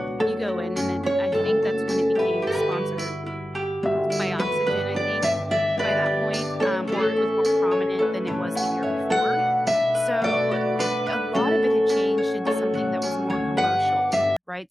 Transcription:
Already playing: upright bass C#2, grand piano B3 D4 C#5, ukulele D4 F#4 B4
0.19 upright bass F#1, grand piano A3 F#4 C#5, ukulele A4
0.48 ukulele F#4
0.76 upright bass F#1, ukulele C#4, tambourine
1.03 ukulele C#4, steel-string acoustic guitar C#5
1.32 upright bass F#1, ukulele A4, steel-string acoustic guitar A4
1.60 grand piano A3 F#4 C#5, steel-string acoustic guitar A4
1.88 ukulele C#4, tambourine
2.15 upright bass G1, grand piano G3 F#4 E5, ukulele G4, steel-string acoustic guitar B4
2.42 upright bass G1, ukulele G4
2.47 steel-string acoustic guitar B4
2.72 ukulele F#4
2.98 ukulele E4, tambourine
3.26 ukulele E4
3.55 ukulele G4
3.83 upright bass G1, grand piano G3 F#4 E5
4.10 ukulele E4, tambourine
4.38 upright bass D2, ukulele F#4, steel-string acoustic guitar B4
4.66 upright bass G1, grand piano B3 D4 G4 D5, ukulele B4, glass harmonica B4 D5 G5 D6
4.94 ukulele D4, steel-string acoustic guitar D5
5.22 upright bass G1, ukulele D4, steel-string acoustic guitar E5, tambourine
5.51 ukulele D5, steel-string acoustic guitar E5
5.77 upright bass G1, grand piano B3 D4 G4 D5, ukulele B4, steel-string acoustic guitar D5
6.06 ukulele G4
6.33 ukulele D4, tambourine
6.60 upright bass A1, grand piano A3 C#4 E4 C#5, glass harmonica A4 C#5 E5 C#6, ukulele A4, steel-string acoustic guitar C#5
6.87 upright bass A1, ukulele A4
6.92 steel-string acoustic guitar A4
7.16 ukulele C#4
7.45 ukulele C#4, tambourine
7.71 ukulele C#5
7.99 grand piano A3 C#4 E4 B4, ukulele A4
8.16 steel-string acoustic guitar G4
8.27 upright bass A1, ukulele E4, grand piano A5
8.55 ukulele C#4, grand piano F#5, tambourine
8.83 upright bass F#1, ukulele C#5, grand piano E5
9.10 upright bass B1, grand piano A3 D4 F#4 B4, ukulele A4, glass harmonica D5 F#5 B5, steel-string acoustic guitar F#5
9.39 ukulele D4
9.67 upright bass B1, ukulele D4, steel-string acoustic guitar E5, tambourine
9.95 ukulele B4
10.21 upright bass B1, grand piano A3 D4 F#4 B4, ukulele A4, steel-string acoustic guitar D5
10.51 ukulele F#4
10.79 ukulele D4, steel-string acoustic guitar B4, tambourine
11.06 upright bass E1, ukulele B4
11.33 upright bass A1, grand piano A3 C#4 F#4 C#5, ukulele A4, steel-string acoustic guitar A4, glass harmonica C#5 C#6
11.63 ukulele C#4
11.89 ukulele C#4, tambourine
12.18 ukulele C#5
12.45 grand piano A3 C#4 F#4 C#5, ukulele A4
12.74 upright bass A1, ukulele F#4
13.02 ukulele C#4, tambourine
13.30 upright bass D2, ukulele C#5
13.56 upright bass G1, grand piano B3 D4 G4 D5, glass harmonica G4 B4 D5 D6, ukulele B4, steel-string acoustic guitar F#5
13.85 ukulele D4
14.12 upright bass G1, ukulele D4, steel-string acoustic guitar E5, tambourine

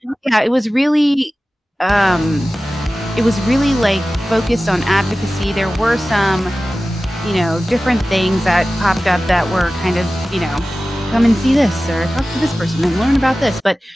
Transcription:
1.89 picked electric bass A1, distorted electric guitar A2 E3 A3, kick, open hi-hat
2.22 picked electric bass A1, distorted electric guitar A2 E3, open hi-hat
2.54 picked electric bass D2, distorted electric guitar D3 A3 D4, snare, open hi-hat
2.71 snare
2.86 picked electric bass A1, distorted electric guitar A2 E3 A3, kick, open hi-hat
3.18 open hi-hat
3.51 open hi-hat
3.82 picked electric bass E2, distorted electric guitar E3 B3 E4, snare, open hi-hat
4.14 picked electric bass A1, distorted electric guitar A2 E3 A3, kick, open hi-hat
4.47 picked electric bass A1, distorted electric guitar A2 E3, kick, open hi-hat
4.79 picked electric bass G1, distorted electric guitar G2 D3 G3, open hi-hat
5.11 snare, open hi-hat
5.27 snare
5.42 picked electric bass D2, distorted electric guitar D3 A3 D4, kick, open hi-hat
5.75 picked electric bass D#2, distorted electric guitar D#3 A#3 D#4, kick, open hi-hat
6.07 picked electric bass D2, distorted electric guitar D3 A3 D4, open hi-hat
6.39 picked electric bass C2, distorted electric guitar C3 G3 C4, snare, open hi-hat
6.72 picked electric bass A1, distorted electric guitar A2 E3, open hi-hat
7.04 picked electric bass A1, distorted electric guitar A2 E3 A3, kick, open hi-hat
7.36 picked electric bass A1, distorted electric guitar A2 E3, open hi-hat
7.68 picked electric bass D2, distorted electric guitar D3 A3 D4, snare, open hi-hat
8.00 picked electric bass A1, distorted electric guitar A2 E3 A3, kick, open hi-hat
8.32 open hi-hat
8.64 open hi-hat
8.97 picked electric bass E2, distorted electric guitar E3 B3 E4, snare, open hi-hat
9.29 picked electric bass A1, distorted electric guitar A2 E3 A3, kick, open hi-hat
9.61 picked electric bass E2, distorted electric guitar E3 B3 E4, kick, open hi-hat
9.92 open hi-hat
10.25 picked electric bass A1, distorted electric guitar A2 E3 A3, snare, open hi-hat
10.57 picked electric bass G1, distorted electric guitar G2 D3 G3, kick, crash
11.22 open hi-hat
11.54 picked electric bass E2, distorted electric guitar E3 B3 E4, snare, open hi-hat
11.86 open hi-hat
12.19 picked electric bass A1, distorted electric guitar A2 E3 A3, kick, crash
12.51 picked electric bass A1, distorted electric guitar A2 E3, open hi-hat
12.82 picked electric bass D2, distorted electric guitar D3 A3 D4, snare, open hi-hat
13.00 snare
13.15 picked electric bass A1, distorted electric guitar A2 E3 A3, kick, open hi-hat
13.48 open hi-hat

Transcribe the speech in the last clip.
yeah, it was really um it was really like focused on advocacy. There were some, you know, different things that popped up that were kind of, you know, come and see this or talk to this person and learn about this. But